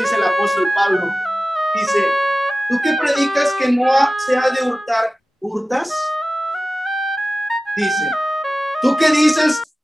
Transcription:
\new Staff \with { instrumentName = "Oboe" } { \time 6/8 \key gis \minor \tempo 4. = 63 cis''4 gis''8 fis''8 e''8 dis''8 | cis''4 gis''8 g''16 b'16 g'4 | gis'4. r4. | dis''8 e''8 fis''8 g''8 gis''8 ais''16 gis''16 |
g''8 dis''8 cis''8 dis''4 ais'8 | }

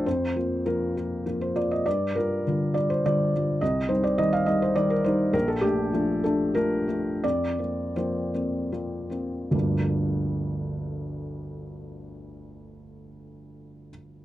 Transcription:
<<
  \new Staff \with { instrumentName = "Felt piano" } { \time 3/4 \key g \minor \tempo 4 = 97 c''4 bes'4 r16 c''16 d''16 ees''16 | d''8 bes'4 d''16 c''16 d''4 | ees''8 c''16 d''16 ees''16 f''16 ees''16 c''16 d''16 bes'16 c''8 | bes'16 a'16 g'4 a'8 bes'4 |
d''4 c''4 r4 | <g,, d, f g bes d'>2.~ | <g,, d, f g bes d'>2. | }
  \new Staff \with { instrumentName = "Felt piano" } { \time 3/4 \key g \minor f,8 <bes f'>8 <f bes f'>8 <bes f'>8 <f bes f'>8 <bes f'>8 | g,8 <g f'>8 <d g f'>8 <g f'>8 <d g f'>8 <g f'>8 | c,8 <g ees'>8 <ees g ees'>8 <g ees'>8 <ees g ees'>8 <g ees'>8 | bes,,8 <a d'>8 <f a d'>8 <a d'>8 <f a d'>8 <a d'>8 |
f,8 <bes c'>8 <f bes c'>8 <bes c'>8 <f bes c'>8 <bes c'>8 | r2. | r2. | }
>>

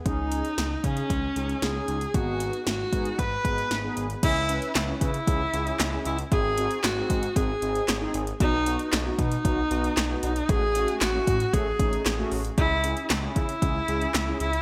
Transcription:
<<
  \new Staff \with { instrumentName = "Viola" } { \time 4/4 \key cis \minor \tempo 4 = 115 dis'4. cis'4. gis'4 | fis'4 fis'4 b'4. r8 | e'4 r8 e'2 e'8 | gis'4 fis'4 gis'4. r8 |
dis'4 r8 dis'2 dis'8 | gis'4 fis'4 gis'4. r8 | e'4 r8 e'2 e'8 | }
  \new Staff \with { instrumentName = "Analog polysynth" } { \time 4/4 \key cis \minor <cis' dis' gis'>8. r8. <cis' dis' gis'>8 r8 <cis' dis' gis'>8 r16 <cis' dis' gis'>8 r16 | <b dis' gis'>8. r8. <b dis' gis'>8 r8 <b dis' gis'>8 r16 <b dis' gis'>8 r16 | <cis' e' gis'>16 r16 <cis' e' b'>8 r16 <cis' e' b'>8 r16 <cis' e' gis'>16 r16 <cis' e' gis'>8 r16 <cis' e' gis'>8 r16 | <bis dis' gis'>16 r16 <bis dis' fis'>8 r16 <bis dis' gis'>8 r16 <bis dis' gis'>16 r16 <bis dis' gis'>8 r16 <bis dis' gis'>8 r16 |
<b dis' fis'>16 r16 <b dis' fis'>8 r16 <b dis' fis'>8 r16 <b dis' fis'>16 r16 <b dis' fis'>8 r16 <b dis' fis'>8 r16 | <a cis' fis'>16 r16 <a cis' fis'>8 r16 <a cis' fis'>8 r16 <a cis' a'>16 r16 <a cis' dis'>8 r16 <a cis' fis'>8 r16 | <cis' e' gis'>16 r16 <cis' e' gis'>8 r16 <cis' e' gis'>8 r16 <cis' e' gis'>16 r16 <cis' e' gis'>8 r16 <cis' e' gis'>8 r16 | }
  \new Staff \with { instrumentName = "Analog synth bass" } { \clef bass \time 4/4 \key cis \minor cis,4 cis,8 cis8 cis,8 cis,8 cis,8 cis,8 | gis,,4 gis,,8 gis,8 gis,,8 gis,,8 gis,,8 gis,,8 | cis,4 cis,8 cis8 cis,8 cis,8 cis,8 cis,8 | gis,,4 gis,,8 gis,8 gis,,8 gis,,8 gis,,8 gis,,8 |
b,,4 b,,8 b,8 b,,8 b,,8 b,,8 b,,8 | a,,4 a,,8 a,8 a,,8 a,,8 a,,8 a,,8 | cis,4 cis,8 cis8 cis,8 cis,8 cis,8 cis,8 | }
  \new DrumStaff \with { instrumentName = "Drums" } \drummode { \time 4/4 <hh bd>8 hh16 hh16 <hh sn>8 <hh bd>16 hh16 <hh bd>8 hh16 hh16 <hh sn>8 hh16 hh16 | <hh bd>8 hh16 hh16 <hh sn>8 <hh bd>16 hh16 <hh bd>8 <hh bd>16 hh16 <hh sn>8 hh16 hh16 | <cymc hh bd>8 hh16 hh16 <hc hh sn>8 <hh bd>16 hh16 <hh bd>8 hh16 hh16 <hc hh sn>8 hh16 hh16 | <hh bd>8 hh16 hh16 <hc hh sn>8 <hh bd>16 hh16 <hh bd>8 hh16 hh16 <hc hh sn>8 hh16 hh16 |
<hh bd>8 hh16 hh16 <hc hh sn>8 <hh bd>16 hh16 <hh bd>8 hh16 hh16 <hc hh sn>8 hh16 hh16 | <hh bd>8 hh16 hh16 <hc hh sn>8 <hh bd>16 hh16 <hh bd>8 <hh bd>16 hh16 <hc hh sn>8 hho16 hh16 | <hh bd>8 hh16 hh16 <hc hh sn>8 <hh bd>16 hh16 <hh bd>8 hh16 hh16 <hc hh sn>8 hh16 hh16 | }
>>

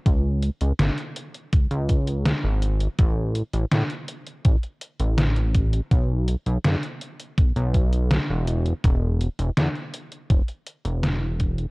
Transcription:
<<
  \new Staff \with { instrumentName = "Analog synth bass" } { \clef bass \time 4/4 \key b \mixolydian \tempo 4 = 82 cis,8 r16 cis,16 gis,,16 r8. cis,16 cis,8. r16 gis,,8 r16 | a,,8 r16 a,,16 a,16 r8. a,,16 r8 a,,4 r16 | b,,8 r16 b,,16 fis,,16 r8. b,,16 b,,8. r16 e,,8 r16 | e,,8 r16 e,,16 e,16 r8. e,,16 r8 e,,4 r16 | }
  \new DrumStaff \with { instrumentName = "Drums" } \drummode { \time 4/4 <hh bd>8 hh16 hh16 <hh sn>16 hh16 hh16 hh16 <hh bd>16 hh16 <hh bd>16 hh16 <hh sn>8 hh16 hh16 | <hh bd>8 hh16 hh16 <hh sn>16 hh16 hh16 hh16 <hh bd>16 hh16 hh16 hh16 <hh sn>16 hh16 <hh bd>16 hh16 | <hh bd>8 hh16 hh16 <hh sn>16 hh16 hh16 hh16 <hh bd>16 hh16 <hh bd>16 hh16 <hh sn>8 hh16 hh16 | <hh bd>8 hh16 hh16 <hh sn>16 hh16 hh16 hh16 <hh bd>16 hh16 hh16 hh16 <hh sn>8 <hh bd>16 hh16 | }
>>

